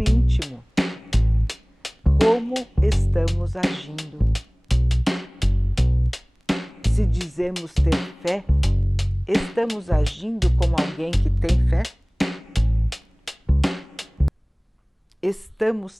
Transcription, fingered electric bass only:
X:1
M:4/4
L:1/16
Q:"Swing 16ths" 1/4=84
K:A
V:1 name="Fingered electric bass" clef=bass
B,,,2 z4 A,,,2 z3 C,, z3 C,, | F,,,4 z3 A,,, z2 B,,,2 z2 F,,,2 | B,,,2 z4 A,,,2 z3 C,, z3 C,, | F,,,4 z3 A,,, z2 B,,,2 z2 F,,,2 |
B,,,2 z4 A,,,2 z3 C,, z3 C,, |]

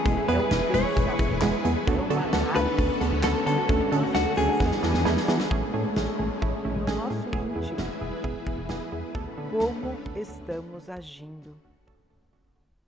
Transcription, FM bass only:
X:1
M:4/4
L:1/16
Q:1/4=132
K:A
V:1 name="FM bass" clef=bass
E,,, z E,, z E,,, z E,,, z E,,, z E,,, E,,, E,,, z E,, z | D,, z D, z D,, z D,, z D,, z D,, D,, D,, z D, z | D,, z D, z D,, z D,, z E,, z E,, E,, E,, z E, z | A,,, z A,, z A,,, z A,,, z A,,, z A,,, A,,, A,,, z A,, z |
E,,, z E,, z E,,, z E,,, z E,,, z E,,, E,,, E,,, z E,, z | D,, z D, z D,, z D,, z D,, z D,, D,, D,, z D, z | D,, z D, z D,, z D,, z D,, z D,, D,, D,, z D, z |]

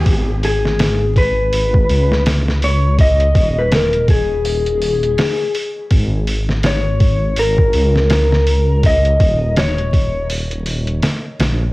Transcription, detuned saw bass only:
X:1
M:4/4
L:1/8
Q:"Swing 16ths" 1/4=82
K:G#m
V:1 name="Detuned saw bass" clef=bass
G,,,4 G,,, C,,3- | C,, D,,,4- D,,, z2 | G,,,4 G,,, C,,3- | C,, D,,,4- D,,, z A,,, |]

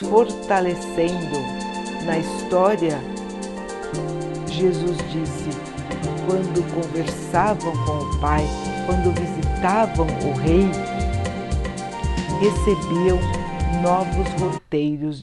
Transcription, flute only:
X:1
M:4/4
L:1/16
Q:1/4=115
K:Gm
V:1 name="Flute"
z16 | z16 | z16 | z8 z2 b c'4 b |
g8 g3 f g3 g | f8 z2 g b4 c' | c'3 b4 g4 g3 b2 |]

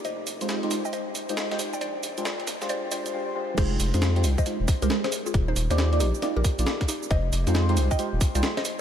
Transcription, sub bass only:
X:1
M:4/4
L:1/16
Q:"Swing 16ths" 1/4=136
K:Fdor
V:1 name="Sub bass" clef=bass
F,,,2 F,,, F,,3 C,, z2 E,,, z C,, z4 | B,,,2 B,,, B,,3 F,,, z2 A,,, z F,,, z4 | F,,,2 F,,, F,,3 C,, z2 E,,, z C,, z4 | E,,,2 E,,, E,,3 B,,, z2 B,,, z B,,, z4 |
F,,,2 F,,, F,,3 C,, z2 E,,, z C,, z4 |]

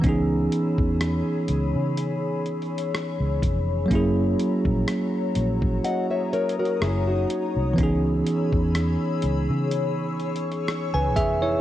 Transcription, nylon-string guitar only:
X:1
M:4/4
L:1/16
Q:"Swing 16ths" 1/4=62
K:C#dor
V:1 name="Nylon-string guitar"
z16 | z8 [df] [ce] [Ac] [FA] [EG] [DF]3 | z16 |]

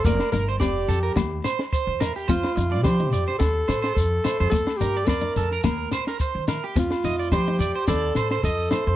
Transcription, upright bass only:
X:1
M:4/4
L:1/16
Q:"Swing 16ths" 1/4=107
K:Fmix
V:1 name="Upright bass" clef=bass
F,,, z G,,,2 F,,,2 F,,2 E,,2 z3 =E,,2 z | F,, z F,,2 F,2 F,, z E,,2 A,,2 F,,2 z F,, | F,, z G,,2 F,,2 F,,2 E,,2 z3 E,2 z | F,, z F,,2 F,2 F,, z E,,2 A,,2 F,,2 z F,, |]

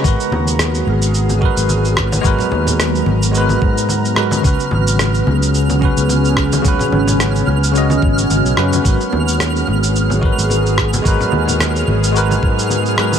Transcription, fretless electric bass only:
X:1
M:4/4
L:1/16
Q:"Swing 16ths" 1/4=109
K:G#dor
V:1 name="Fretless electric bass" clef=bass
G,,, z D,,3 z G,,,4 z G,,,4 z | G,,, z D,,3 z G,,,3 z G,,4- G,, z | C,, z G,,,3 z C,,4 z C,,4 z | C,, z G,,,3 z C,,3 z G,,,2 G,,, B,,, F,, z |
G,,, z D,,3 z G,,,4 z G,,,4 z | G,,, z D,,3 z G,,,3 z G,,4- G,, z |]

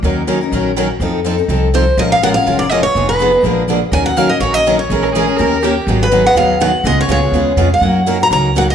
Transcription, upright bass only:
X:1
M:4/4
L:1/8
Q:"Swing" 1/4=247
K:Bbm
V:1 name="Upright bass" clef=bass
E,,4 B,,,4 | F,,4 C,,4 | B,,,4 F,,,4 | F,,,4 B,,,4 |
[K:Ebm] E,,4 B,,,4 | B,,,4 E,,4 | A,,,4 E,,4 | D,,2 D,,2 E,,2 F,,2 |
G,,4 D,,4 |]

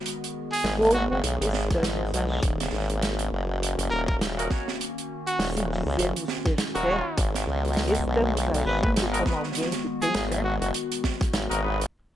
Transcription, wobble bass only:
X:1
M:4/4
L:1/16
Q:"Swing 16ths" 1/4=101
K:G#m
V:1 name="Wobble bass" clef=bass
z4 G,,,3 F,,, B,,, G,,,3 G,,,2 B,,,2 | D,,,2 G,,,4 F,,,3 F,,, D,,,4 z2 | z4 D,,,3 C,, F,,, z4 D,,,2 z | G,,,2 C,,4 B,,,3 B,,, G,,,4 z2 |
z4 G,,,3 F,,, z4 G,,, G,,,3 |]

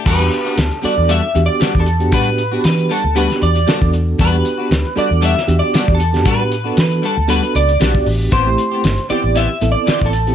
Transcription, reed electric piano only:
X:1
M:4/4
L:1/16
Q:"Swing 16ths" 1/4=116
K:Em
V:1 name="Reed electric piano"
z [B,DFG]4 z [B,DFA]3 z [B,DFG]4 z [B,DFG]- | [B,DFG]2 z [B,DFG]4 z [B,DFG]3 z [B,DFA]4 | z [B,DFG]4 z [B,DFA]3 z [B,DFG]4 z [B,DFG]- | [B,DFG]2 z [B,DFA]4 z [B,DFA]3 z [B,DFG]4 |
z [A,CEG]4 z [B,CEG]3 z [B,CEA]4 z [B,CEG] |]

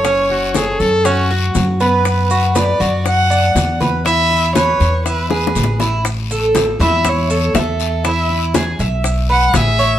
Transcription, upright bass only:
X:1
M:4/4
L:1/8
Q:1/4=120
K:A
V:1 name="Upright bass" clef=bass
F,,,3 F,,3 F,,2- | F,,3 F,,3 E,,2- | E,,3 E,,3 A,,,2- | A,,,3 E,,3 E,,2- |
E,,3 B,,,3 A,,,2 |]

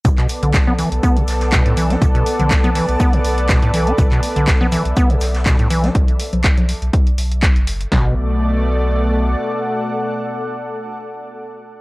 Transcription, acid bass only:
X:1
M:4/4
L:1/16
Q:"Swing 16ths" 1/4=122
K:Bm
V:1 name="Acid bass" clef=bass
B,, B,, z D, B,, B, E, z B, B,, z2 B,, A,, E, D | B,, B,, z D, B,, B, E, z B, B,, z2 B,, A,, E, D | B,, B,, z D, B,, B, E, z B, B,, z2 B,, A,, E, D | z16 |
B,,2 z12 z2 | z16 |]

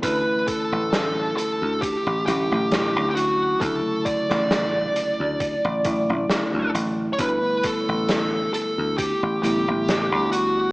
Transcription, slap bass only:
X:1
M:4/4
L:1/16
Q:"Swing 16ths" 1/4=67
K:D
V:1 name="Slap bass" clef=bass
D,, z2 A,,,3 z D,,2 A,,, A,,, A,,,2 D,,3 | D,, z2 A,,,3 z D,,2 A,,, A,,, A,,, z D,, A,,,2 | D,, z2 A,,,3 z D,,2 A,,, A,,, A,,,2 D,,3 |]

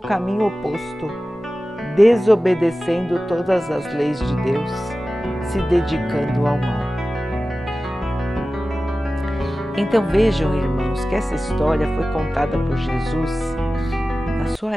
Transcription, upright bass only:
X:1
M:6/8
L:1/8
Q:3/8=58
K:Bm
V:1 name="Upright bass" clef=bass
z6 | z6 | B,,,3 C,,2 A,,, | B,,,3 C,,2 B,,, |
C,,3 E,,2 E,,, | F,,,3 F,,,2 F,,, | E,,,3 F,,,2 F,,, |]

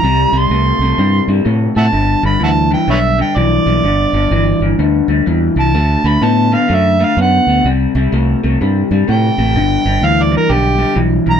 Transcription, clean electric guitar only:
X:1
M:4/4
L:1/8
Q:"Swing" 1/4=126
K:G
V:1 name="Clean electric guitar" clef=bass
[C,G,] [C,G,] [C,A,] [C,A,] [C,G,] [C,G,] [C,A,] [C,A,] | [G,,D,] [G,,D,] [G,,E,] [G,,E,] [G,,D,] [G,,D,] [G,,E,] [G,,E,] | [G,,D,] [G,,D,] [G,,E,] [G,,E,] [G,,D,] [G,,D,] [G,,E,] [G,,E,] | [D,A,] [D,A,] [D,B,] [D,B,] [D,A,] [D,A,] [D,B,] [D,B,] |
[C,G,] [C,G,] [C,A,] [C,A,] [C,G,] [C,G,] [C,A,] [C,A,] | [G,,D,] [G,,D,] [G,,E,] [G,,E,] [G,,D,] [G,,D,] [G,,E,] [G,,E,] |]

